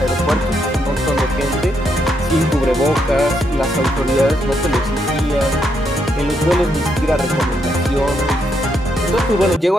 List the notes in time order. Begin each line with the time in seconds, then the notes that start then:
0.08 F2 C3 F3 G#3 F4 F5 G#5, open hi-hat
0.19 D#2 F3 C5, closed hi-hat, shaker
0.30 C3 F3 G#3 C4 F4 C5, kick, clap, closed hi-hat, shaker
0.41 F2 G#3 C5, cross-stick, clap, closed hi-hat, shaker
0.52 F2 C3 F3 G#3 F4 D#5 G5, open hi-hat
0.63 F2 F3 C5, closed hi-hat, shaker
0.74 C3 D#3 G3 C4 D#4 D#5 G5, kick, closed hi-hat, shaker
0.85 C2 G3 C5, closed hi-hat, shaker
0.96 C2 C3 D#3 G3 D#4 C5, cross-stick, open hi-hat
1.08 C2 D#3 C5, closed hi-hat, shaker
1.19 C3 D#3 G3 C4 D#4 D#5 G5, kick, clap, closed hi-hat, shaker
1.30 C2 G3 C5, closed hi-hat, shaker
1.41 G1 C3 D#3 G3 D#4 C5, cross-stick, open hi-hat
1.52 C2 D#3 G#4 F5, closed hi-hat, shaker
1.63 C3 F3 G#3 C4 F4 C5, kick, closed hi-hat, shaker
1.74 F2 G#3 C5, closed hi-hat, shaker
1.85 F2 C3 F3 G#3 F4 C5 D#5, kick, open hi-hat
1.97 D#2 F3 C5, closed hi-hat, shaker
2.08 C3 F3 G#3 C4 F4 C5, kick, clap, closed hi-hat, shaker
2.19 F2 G#3 C5, closed hi-hat, shaker
2.30 F2 C3 F3 G#3 F4 C#5, open hi-hat
2.41 D#2 F3 C5, closed hi-hat, shaker
2.52 C#3 F3 A#3 C#4 F4 A#4 C#5, kick, closed hi-hat, shaker
2.63 A#1 A#3 F4, closed hi-hat, shaker
2.74 A#1 C#3 F3 A#3 F4, open hi-hat
2.85 A#1 F3 F4, closed hi-hat, shaker
2.97 C#3 F3 A#3 C#4 F4 A#4 C#5, kick, clap, closed hi-hat, shaker
3.08 A#1 A#3 F4, closed hi-hat, shaker
3.19 A#2 C#3 F3 A#3 F4, open hi-hat
3.30 A#1 F3 C#5 F5, closed hi-hat, shaker
3.41 C#3 F3 A#3 C#4 F4, kick, closed hi-hat, shaker
3.52 A#1 A#3 F4, closed hi-hat, shaker
3.63 A#1 C#3 F3 A#3 F4 A#4 C#5, open hi-hat
3.74 G#1 F3 F4, closed hi-hat, shaker
3.85 C#3 F3 A#3 C#4 F4, kick, clap, closed hi-hat, shaker
3.97 A#1 A#3 F4, cross-stick, clap, closed hi-hat, shaker
4.08 A#1 C#3 F3 A#3 F4 G#4 C5, open hi-hat
4.19 A#1 F3 F4, closed hi-hat, shaker
4.30 C3 G#3 A#3 D#4 C5 D#5, kick, closed hi-hat, shaker
4.41 G#1 G#3 G#4, closed hi-hat, shaker
4.52 G#1 C3 G#3 A#3 D#4 G#4, cross-stick, open hi-hat
4.63 G#1 D#3 G#4, closed hi-hat, shaker
4.74 C3 G#3 A#3 D#4 C5 D#5, kick, clap, closed hi-hat, shaker
4.85 G#1 G#3 G#4, closed hi-hat, shaker
4.97 G#2 C3 G#3 A#3 D#4 G#4, cross-stick, open hi-hat
5.08 G#1 D#3 D#5 G5, closed hi-hat, shaker
5.19 C3 G#3 A#3 D#4 G#4, kick, closed hi-hat, shaker
5.30 G#1 G#3 G#4, closed hi-hat, shaker
5.41 G#1 C3 G#3 A#3 D#4 C5 D#5, kick, open hi-hat
5.52 D#1 D#3 G#4, closed hi-hat, shaker
5.63 C3 G#3 A#3 D#4 G#4, kick, clap, closed hi-hat, shaker
5.74 G#1 G#3 G#4, closed hi-hat, shaker
5.85 G#1 C3 G#3 A#3 D#4 A#4 C#5, open hi-hat
5.97 G#1 D#3 G#4, closed hi-hat, shaker
6.08 A#2 D#3 G#3 A#3 D#4 F5 G#5, kick, closed hi-hat, shaker
6.19 D#2 G#3 A#4, closed hi-hat, shaker
6.30 D#2 A#2 D#3 G#3 D#4 A#4, open hi-hat
6.41 D#2 D#3 A#4, closed hi-hat, shaker
6.52 A#2 D#3 G#3 A#3 D#4 F5 G#5, kick, clap, closed hi-hat, shaker
6.63 D#2 G#3 A#4, closed hi-hat, shaker
6.74 D#1 A#2 D#3 G#3 D#4 A#4, open hi-hat
6.85 D#2 D#3 G#5 C6, closed hi-hat, shaker
6.97 C3 F3 G#3 C4 F4 C5, kick, closed hi-hat, shaker
7.08 F2 G#3 C5, closed hi-hat, shaker
7.19 F2 C3 F3 G#3 F4 F5 G#5, open hi-hat
7.30 D#2 F3 C5, closed hi-hat, shaker
7.41 C3 F3 G#3 C4 F4 C5, kick, clap, closed hi-hat, shaker
7.52 F2 G#3 C5, cross-stick, clap, closed hi-hat, shaker
7.63 F2 C3 F3 G#3 F4 D#5 G5, open hi-hat
7.74 F2 F3 C5, closed hi-hat, shaker
7.85 C3 D#3 G3 C4 D#4 D#5 G5, kick, closed hi-hat, shaker
7.97 C2 G3 C5, closed hi-hat, shaker
8.08 C2 C3 D#3 G3 D#4 C5, cross-stick, open hi-hat
8.19 C2 D#3 C5, closed hi-hat, shaker
8.30 C3 D#3 G3 C4 D#4 D#5 G5, kick, clap, closed hi-hat, shaker
8.41 C2 G3 C5, closed hi-hat, shaker
8.52 G1 C3 D#3 G3 D#4 C5, cross-stick, open hi-hat
8.63 C2 D#3 G#4 F5, closed hi-hat, shaker
8.74 C3 F3 G#3 C4 F4 C5, kick, closed hi-hat, swell, shaker
8.85 F2 G#3 C5, closed hi-hat, shaker
8.97 F2 C3 F3 G#3 F4 C5 D#5, kick, open hi-hat
9.08 F1 F3 C5, closed hi-hat, shaker
9.19 C3 F3 G#3 C4 F4 C5, kick, clap, open hi-hat, shaker
9.30 F1 G#3 C5, closed hi-hat, shaker
9.41 F2 C3 F3 G#3 F4 G#4 C5, open hi-hat
9.52 F2 F3 C5, closed hi-hat, shaker